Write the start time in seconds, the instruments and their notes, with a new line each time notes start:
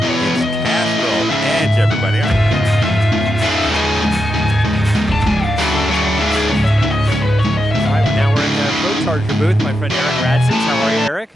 0.03 distorted electric guitar E2 B2 E3
0.09 lead electric guitar C#5
0.36 distorted electric guitar E2 B2
0.41 lead electric guitar D#5
0.65 distorted electric guitar A2 E3 A3
0.98 distorted electric guitar A2 E3 A3
1.29 distorted electric guitar C#2 G#2 C#3, lead electric guitar E5
1.60 distorted electric guitar C#2 G#2
1.90 distorted electric guitar C#2 G#2, lead electric guitar F#5
2.23 distorted electric guitar C#2 G#2, lead electric guitar E5
2.52 distorted electric guitar C#2 G#2, lead electric guitar D#5
2.83 distorted electric guitar C#2 G#2, lead electric guitar E5
3.12 distorted electric guitar C#2 G#2
3.42 distorted electric guitar C#2 G#2 C#3
3.71 distorted electric guitar C#2 G#2 C#3, lead electric guitar G#5
4.02 distorted electric guitar C#2 G#2
4.34 distorted electric guitar C#2 G#2
4.65 distorted electric guitar C#2 G#2
4.95 distorted electric guitar C#2 G#2
5.12 lead electric guitar A5
5.27 distorted electric guitar C#2 G#2, lead electric guitar G#5
5.44 lead electric guitar F5
5.58 distorted electric guitar F#2 C#3 F#3, lead electric guitar F#5
5.74 lead electric guitar A4
5.89 distorted electric guitar F#2 C#3 F#3, lead electric guitar C#5
6.03 lead electric guitar F#5
6.18 distorted electric guitar C#2 G#2 C#3, lead electric guitar E5
6.35 lead electric guitar G#4
6.49 distorted electric guitar C#2 G#2, lead electric guitar C#5
6.65 lead electric guitar E5
6.79 distorted electric guitar C#2, lead electric guitar E5
6.84 distorted electric guitar G#2
6.91 lead electric guitar D#5
7.08 distorted electric guitar C#2, lead electric guitar C#5
7.13 distorted electric guitar G#2
7.23 lead electric guitar B4
7.39 lead electric guitar C#5
7.44 distorted electric guitar C#2 G#2
7.57 lead electric guitar D#5
7.72 distorted electric guitar C#2 G#2, lead electric guitar E5
7.86 lead electric guitar F5
8.04 distorted electric guitar C#2 G#2, lead electric guitar E5
8.19 lead electric guitar C#5
8.36 distorted electric guitar C#2 G#2 C#3
8.67 distorted electric guitar C#2 G#2 C#3
8.97 distorted electric guitar C#2 G#2
9.29 distorted electric guitar C#2 G#2
9.60 distorted electric guitar C#2 G#2
9.90 distorted electric guitar E2 B2 E3
9.99 lead electric guitar F#5
10.08 lead electric guitar E5
10.17 distorted electric guitar E2 B2, lead electric guitar D#5
10.36 lead electric guitar G#5
10.50 distorted electric guitar A2 E3 A3, lead electric guitar A5
10.66 lead electric guitar C#5
10.81 distorted electric guitar A2 E3 A3, lead electric guitar E5
10.98 lead electric guitar A5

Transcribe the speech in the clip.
It's Castrol Edge, everybody. All right. All right, well, now we're in the Pro Charger booth. My friend Eric Radsons. How are you, Eric?